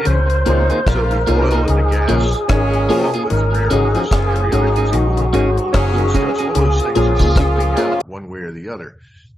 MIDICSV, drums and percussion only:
0, 0, Header, 1, 2, 480
1, 0, Start_track
1, 0, Key_signature, -5, "major"
1, 0, Tempo, 811908
1, 33, Time_signature, 4, 2, 24, 8
1, 4739, End_track
2, 0, Start_track
2, 0, Title_t, "Drums"
2, 32, Note_on_c, 9, 42, 82
2, 91, Note_off_c, 9, 42, 0
2, 176, Note_on_c, 9, 42, 45
2, 235, Note_off_c, 9, 42, 0
2, 272, Note_on_c, 9, 42, 67
2, 331, Note_off_c, 9, 42, 0
2, 412, Note_on_c, 9, 42, 49
2, 471, Note_off_c, 9, 42, 0
2, 512, Note_on_c, 9, 36, 101
2, 513, Note_on_c, 9, 42, 86
2, 518, Note_on_c, 9, 37, 104
2, 571, Note_off_c, 9, 36, 0
2, 572, Note_off_c, 9, 42, 0
2, 577, Note_off_c, 9, 37, 0
2, 656, Note_on_c, 9, 42, 48
2, 715, Note_off_c, 9, 42, 0
2, 753, Note_on_c, 9, 42, 66
2, 812, Note_off_c, 9, 42, 0
2, 891, Note_on_c, 9, 42, 51
2, 950, Note_off_c, 9, 42, 0
2, 992, Note_on_c, 9, 42, 75
2, 1051, Note_off_c, 9, 42, 0
2, 1136, Note_on_c, 9, 42, 48
2, 1195, Note_off_c, 9, 42, 0
2, 1233, Note_on_c, 9, 42, 66
2, 1293, Note_off_c, 9, 42, 0
2, 1375, Note_on_c, 9, 42, 49
2, 1434, Note_off_c, 9, 42, 0
2, 1472, Note_on_c, 9, 42, 96
2, 1475, Note_on_c, 9, 36, 105
2, 1475, Note_on_c, 9, 37, 117
2, 1531, Note_off_c, 9, 42, 0
2, 1534, Note_off_c, 9, 36, 0
2, 1534, Note_off_c, 9, 37, 0
2, 1617, Note_on_c, 9, 42, 43
2, 1676, Note_off_c, 9, 42, 0
2, 1713, Note_on_c, 9, 46, 66
2, 1772, Note_off_c, 9, 46, 0
2, 1855, Note_on_c, 9, 42, 53
2, 1914, Note_off_c, 9, 42, 0
2, 1952, Note_on_c, 9, 42, 80
2, 2011, Note_off_c, 9, 42, 0
2, 2096, Note_on_c, 9, 42, 49
2, 2155, Note_off_c, 9, 42, 0
2, 2191, Note_on_c, 9, 42, 68
2, 2250, Note_off_c, 9, 42, 0
2, 2333, Note_on_c, 9, 42, 48
2, 2392, Note_off_c, 9, 42, 0
2, 2432, Note_on_c, 9, 36, 97
2, 2434, Note_on_c, 9, 42, 82
2, 2439, Note_on_c, 9, 37, 106
2, 2491, Note_off_c, 9, 36, 0
2, 2493, Note_off_c, 9, 42, 0
2, 2498, Note_off_c, 9, 37, 0
2, 2576, Note_on_c, 9, 42, 46
2, 2635, Note_off_c, 9, 42, 0
2, 2674, Note_on_c, 9, 42, 66
2, 2733, Note_off_c, 9, 42, 0
2, 2813, Note_on_c, 9, 42, 51
2, 2872, Note_off_c, 9, 42, 0
2, 2914, Note_on_c, 9, 42, 78
2, 2973, Note_off_c, 9, 42, 0
2, 3058, Note_on_c, 9, 42, 48
2, 3118, Note_off_c, 9, 42, 0
2, 3156, Note_on_c, 9, 42, 65
2, 3215, Note_off_c, 9, 42, 0
2, 3296, Note_on_c, 9, 42, 52
2, 3355, Note_off_c, 9, 42, 0
2, 3393, Note_on_c, 9, 42, 93
2, 3395, Note_on_c, 9, 36, 109
2, 3396, Note_on_c, 9, 37, 110
2, 3452, Note_off_c, 9, 42, 0
2, 3454, Note_off_c, 9, 36, 0
2, 3455, Note_off_c, 9, 37, 0
2, 3536, Note_on_c, 9, 42, 44
2, 3596, Note_off_c, 9, 42, 0
2, 3633, Note_on_c, 9, 42, 65
2, 3634, Note_on_c, 9, 36, 62
2, 3692, Note_off_c, 9, 42, 0
2, 3693, Note_off_c, 9, 36, 0
2, 3774, Note_on_c, 9, 42, 50
2, 3834, Note_off_c, 9, 42, 0
2, 3873, Note_on_c, 9, 42, 89
2, 3932, Note_off_c, 9, 42, 0
2, 4018, Note_on_c, 9, 42, 49
2, 4077, Note_off_c, 9, 42, 0
2, 4112, Note_on_c, 9, 42, 76
2, 4171, Note_off_c, 9, 42, 0
2, 4253, Note_on_c, 9, 42, 52
2, 4256, Note_on_c, 9, 36, 68
2, 4312, Note_off_c, 9, 42, 0
2, 4315, Note_off_c, 9, 36, 0
2, 4351, Note_on_c, 9, 36, 113
2, 4354, Note_on_c, 9, 42, 85
2, 4360, Note_on_c, 9, 37, 114
2, 4410, Note_off_c, 9, 36, 0
2, 4413, Note_off_c, 9, 42, 0
2, 4419, Note_off_c, 9, 37, 0
2, 4495, Note_on_c, 9, 42, 51
2, 4554, Note_off_c, 9, 42, 0
2, 4593, Note_on_c, 9, 42, 75
2, 4652, Note_off_c, 9, 42, 0
2, 4739, End_track
0, 0, End_of_file